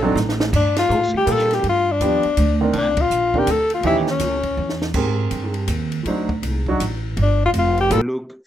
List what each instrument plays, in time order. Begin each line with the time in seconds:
Already playing: upright bass A#1
0.03 grand piano F#3 C4 D4 D#4 A4
0.15 upright bass A1, snare, hi-hat pedal
0.29 snare
0.40 snare
0.53 upright bass G2, alto saxophone D4, kick, crash
0.76 alto saxophone F4, snare, ride
0.90 upright bass A2, hi-hat pedal
1.14 alto saxophone G4, muted upright bass stroke
1.26 upright bass A#2, grand piano G3 A#3 F4 A4, kick, hi-hat pedal, ride
1.32 alto saxophone A4
1.39 snare
1.51 alto saxophone G4, snare, ride
1.64 upright bass G2, kick, ride
1.69 alto saxophone F4
1.91 alto saxophone D4
2.00 upright bass D#2, grand piano F3 B3 D4 G4, kick, hi-hat pedal, ride
2.23 muted upright bass stroke, ride
2.37 upright bass D2, kick, hi-hat pedal, ride
2.61 grand piano D#3 C4 D4 A#4
2.73 upright bass C2, kick, ride
2.78 alto saxophone D4
2.97 kick, ride
3.01 alto saxophone F4
3.10 upright bass A#1, hi-hat pedal
3.34 grand piano D#3 C4 D4 A#4, kick
3.38 alto saxophone G4
3.47 upright bass D2, alto saxophone A4, kick, hi-hat pedal, ride
3.70 alto saxophone F4, ride
3.83 upright bass D#2, grand piano E3 C#4 D#4 G4, alto saxophone E4, kick, ride
4.07 alto saxophone C#4, snare
4.20 upright bass C#2, kick, snare, hi-hat pedal, ride
4.43 kick, ride
4.57 upright bass E2
4.69 snare
4.82 snare
4.94 upright bass G#2, grand piano C4 G4 G#4 A#4, kick, crash
5.31 upright bass G2, kick, hi-hat pedal, ride
5.54 ride
5.68 upright bass D#2, kick, hi-hat pedal, ride
5.92 ride
6.06 upright bass D2, grand piano F#3 D4 D#4 C5, kick, ride
6.29 kick
6.43 upright bass C2, kick, hi-hat pedal, ride
6.66 grand piano F#3 D4 D#4 F#4, kick
6.80 upright bass A1, kick, hi-hat pedal, ride
7.17 upright bass G1, kick, ride
7.22 alto saxophone D4
7.45 alto saxophone F4
7.53 upright bass F1, kick, hi-hat pedal, ride
7.59 alto saxophone F4
7.78 alto saxophone G4, ride
7.91 upright bass A1, grand piano G3 A#3 F4 A4, alto saxophone A4, kick, hi-hat pedal, ride